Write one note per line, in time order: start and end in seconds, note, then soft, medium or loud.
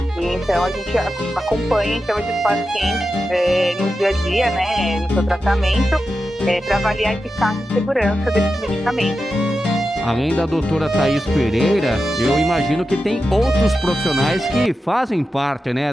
0.00 0.10 A#4 medium
0.09 0.22 G#4 medium
0.21 0.74 F1 medium
0.21 0.41 F3 medium
0.21 0.41 C4 medium
0.21 0.42 D#4 medium
0.21 0.42 G#4 medium
0.21 0.44 A#4 medium
0.42 0.76 D5 medium
0.54 0.65 F3 medium
0.54 0.65 C4 medium
0.54 0.65 D#4 medium
0.54 0.65 G#4 medium
0.75 1.41 C5 medium
0.86 1.38 C2 medium
0.86 1.06 F3 medium
0.86 1.06 C4 medium
0.86 1.06 D#4 medium
0.86 1.06 G#4 medium
1.18 1.29 F3 medium
1.18 1.29 C4 medium
1.18 1.30 D#4 medium
1.18 1.30 G#4 medium
1.40 1.52 D#5 medium
1.51 2.03 A#1 medium
1.51 1.71 D3 medium
1.51 1.71 F3 medium
1.51 1.71 A#3 medium
1.51 1.71 D4 medium
1.51 1.72 G#4 medium
1.51 1.72 A#4 medium
1.71 2.03 C5 medium
1.84 1.95 D3 medium
1.84 1.95 F3 medium
1.84 1.95 A#3 medium
1.84 1.95 D4 medium
1.84 1.95 G#4 medium
2.04 2.19 D5 medium
2.16 2.68 F2 medium
2.16 2.36 D3 medium
2.16 2.36 F3 medium
2.16 2.37 A#3 medium
2.16 2.37 D4 medium
2.16 2.37 G#4 medium
2.16 2.68 F5 medium
2.48 2.59 D3 medium
2.48 2.60 F3 medium
2.48 2.60 A#3 medium
2.48 2.60 D4 medium
2.48 2.60 G#4 medium
2.68 2.77 G#5 medium
2.79 3.33 D#2 medium
2.79 3.01 D#3 soft
2.79 3.01 G3 medium
2.79 3.01 A#3 medium
2.79 3.02 D4 medium
2.79 3.02 G4 medium
2.79 2.84 F#5 medium
2.79 3.02 G5 medium
3.00 3.33 F5 medium
3.13 3.24 D#3 medium
3.13 3.24 G3 medium
3.13 3.24 A#3 medium
3.13 3.24 D4 medium
3.13 3.25 G4 medium
3.35 3.82 D5 medium
3.46 3.98 A#1 medium
3.46 3.66 D#3 medium
3.46 3.66 G3 soft
3.46 3.66 A#3 medium
3.46 3.66 D4 medium
3.46 3.67 G4 medium
3.78 3.89 D#3 medium
3.78 3.90 G3 medium
3.78 3.89 A#3 medium
3.78 3.90 D4 medium
3.78 3.90 G4 medium
3.78 4.01 C5 medium
4.00 4.31 D5 medium
4.10 4.63 D2 medium
4.10 4.31 D3 medium
4.10 4.31 F3 medium
4.10 4.31 C4 medium
4.10 4.31 D4 medium
4.10 4.31 G#4 medium
4.32 4.62 F5 medium
4.44 4.54 D3 medium
4.44 4.54 F3 medium
4.44 4.55 C4 medium
4.44 4.55 D4 medium
4.44 4.55 G#4 medium
4.65 4.94 G#5 medium
4.76 5.28 C#2 medium
4.76 4.96 C#3 medium
4.76 4.96 G#3 medium
4.76 4.97 B3 medium
4.76 4.97 F4 medium
4.76 4.97 G#4 medium
5.09 5.20 C#3 medium
5.09 5.20 G#3 medium
5.09 5.20 B3 medium
5.09 5.20 F4 medium
5.09 5.20 G#4 medium
5.30 5.35 G#4 medium
5.41 5.93 C2 medium
5.41 5.61 C3 medium
5.41 5.62 G3 medium
5.41 5.61 A#3 medium
5.41 5.62 D#4 medium
5.41 5.62 G4 medium
5.41 5.60 A#4 medium
5.63 5.74 D5 medium
5.73 5.84 C3 medium
5.73 5.85 G3 medium
5.73 5.85 A#3 medium
5.73 5.85 D#4 medium
5.73 5.85 G4 medium
5.73 6.00 C5 medium
5.98 6.59 A#4 medium
6.06 6.32 G1 medium
6.06 6.26 C3 medium
6.06 6.27 G3 medium
6.06 6.27 A#3 medium
6.06 6.27 D#4 medium
6.06 6.27 G4 medium
6.39 6.66 F1 medium
6.39 6.50 C3 medium
6.39 6.50 G3 medium
6.39 6.50 A#3 medium
6.39 6.50 D#4 medium
6.39 6.50 G4 medium
6.61 7.02 C5 medium
6.70 6.98 G1 medium
6.70 6.91 C3 medium
6.70 6.91 G3 medium
6.70 6.92 A#3 medium
6.70 6.92 D#4 medium
6.70 6.92 G4 medium
7.04 7.32 G#1 medium
7.04 7.15 C3 medium
7.04 7.15 G3 medium
7.04 7.15 A#3 medium
7.04 7.15 D#4 medium
7.04 7.15 G4 medium
7.25 7.67 D5 medium
7.36 7.88 A#1 medium
7.36 7.57 F3 medium
7.36 7.57 G#3 medium
7.36 7.57 D4 medium
7.36 7.57 F4 medium
7.36 7.57 A#4 medium
7.69 7.80 F3 medium
7.69 7.80 G#3 medium
7.69 7.80 D4 medium
7.69 7.80 F4 medium
7.69 7.81 A#4 medium
8.01 8.53 D#2 medium
8.01 8.22 D#3 medium
8.01 8.21 G3 medium
8.01 8.22 A#3 medium
8.01 8.22 D4 medium
8.01 8.22 G4 medium
8.22 8.55 D#5 medium
8.34 8.45 D#3 medium
8.34 8.45 G3 medium
8.34 8.45 A#3 medium
8.34 8.45 D4 medium
8.34 8.45 G4 medium
8.54 8.68 D5 medium
8.66 9.18 A#1 medium
8.66 8.87 D#3 medium
8.66 8.87 G3 medium
8.66 8.87 A#3 medium
8.66 8.87 D4 medium
8.66 8.87 G4 medium
8.66 8.84 A#4 medium
8.84 9.20 A#4 medium
9.00 9.10 D#3 medium
9.00 9.10 G3 medium
9.00 9.10 A#3 medium
9.00 9.11 D4 medium
9.00 9.11 G4 medium
9.18 9.31 A#3 soft
9.18 9.31 D4 soft
9.18 9.31 G4 soft
9.18 9.32 C5 medium
9.31 9.83 A#1 medium
9.31 9.51 F3 medium
9.31 9.51 G#3 medium
9.31 9.51 C#4 medium
9.31 9.52 F4 medium
9.31 9.52 A#4 medium
9.31 9.67 C#5 medium
9.64 9.75 F3 medium
9.64 9.75 G#3 medium
9.64 9.75 C#4 medium
9.64 9.75 F4 medium
9.64 9.75 A#4 medium
9.64 9.97 F5 medium
9.96 10.48 D#2 medium
9.96 10.16 D#3 medium
9.96 10.16 A#3 medium
9.96 10.17 C#4 medium
9.96 10.16 G4 medium
9.96 10.17 A#4 medium
10.30 10.40 D#3 medium
10.30 10.40 A#3 medium
10.30 10.40 C#4 medium
10.30 10.40 G4 medium
10.30 10.40 A#4 medium
10.47 10.62 C#4 soft
10.47 10.61 G4 soft
10.47 10.61 A#4 medium
10.61 11.13 G#1 medium
10.61 10.81 D#3 medium
10.61 10.81 G3 medium
10.61 10.82 C4 medium
10.61 10.82 D#4 medium
10.61 10.82 G#4 medium
10.83 11.18 D#5 medium
10.93 11.04 D#3 medium
10.93 11.04 G3 medium
10.93 11.05 C4 medium
10.93 11.05 D#4 medium
10.93 11.05 G#4 medium
11.17 11.28 D5 medium
11.26 11.78 D#2 medium
11.26 11.46 D#3 medium
11.26 11.46 G3 medium
11.26 11.46 C4 medium
11.26 11.46 D#4 medium
11.26 11.46 G#4 medium
11.26 11.45 A#4 medium
11.49 11.78 A#4 medium
11.59 11.70 D#3 medium
11.59 11.70 G3 medium
11.59 11.70 C4 medium
11.59 11.70 D#4 medium
11.59 11.70 G#4 medium
11.78 11.91 C4 soft
11.78 11.91 D#4 soft
11.78 11.91 G#4 medium
11.82 11.92 C5 medium
11.90 12.43 D2 medium
11.90 12.11 D3 medium
11.90 12.12 F3 medium
11.90 12.11 C4 medium
11.90 12.12 D4 medium
11.90 12.12 G#4 medium
11.90 12.29 D5 medium
12.23 12.34 D3 medium
12.23 12.34 F3 medium
12.23 12.35 C4 medium
12.23 12.35 D4 medium
12.23 12.35 G#4 medium
12.28 12.58 F5 medium
12.55 13.07 G1 medium
12.55 12.76 D3 medium
12.55 12.77 F3 medium
12.55 12.77 B3 medium
12.55 12.77 D4 medium
12.55 12.77 G4 medium
12.89 13.00 D3 medium
12.89 13.00 F3 medium
12.89 13.00 B3 medium
12.89 13.00 D4 medium
12.89 13.00 G4 medium
13.08 13.22 B3 soft
13.08 13.21 D4 medium
13.08 13.21 G4 soft
13.20 13.72 C2 medium
13.20 13.41 C3 medium
13.20 13.41 G3 medium
13.20 13.41 A#3 medium
13.20 13.42 D#4 medium
13.20 13.42 G4 medium
13.42 13.77 D#5 medium
13.54 13.64 C3 medium
13.54 13.65 G3 medium
13.54 13.65 A#3 medium
13.54 13.65 D#4 medium
13.54 13.65 G4 medium
13.75 14.39 G5 medium
13.84 14.37 G1 medium
13.84 14.06 C3 medium
13.84 14.06 G3 medium
13.84 14.06 A#3 medium
13.84 14.06 D#4 medium
13.84 14.06 G4 medium
14.18 14.29 C3 medium
14.18 14.29 G3 medium
14.18 14.29 A#3 medium
14.18 14.29 D#4 medium
14.18 14.29 G4 loud
14.38 14.51 A#3 soft
14.38 14.51 D#4 soft
14.38 14.50 G4 medium
14.38 14.51 F5 medium
14.50 14.66 A1 medium
14.50 14.66 D#3 medium
14.50 14.66 G3 medium
14.50 14.66 C4 medium
14.50 14.66 G4 medium
14.50 14.66 A4 medium
14.50 14.66 D#5 medium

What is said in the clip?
E então a gente acompanha então esses pacientes é, no dia a dia, né, no seu tratamento, é, para avaliar a eficácia e segurança desses medicamentos. Além da doutora Thais Pereira, eu imagino que tem outros profissionais que fazem parte né,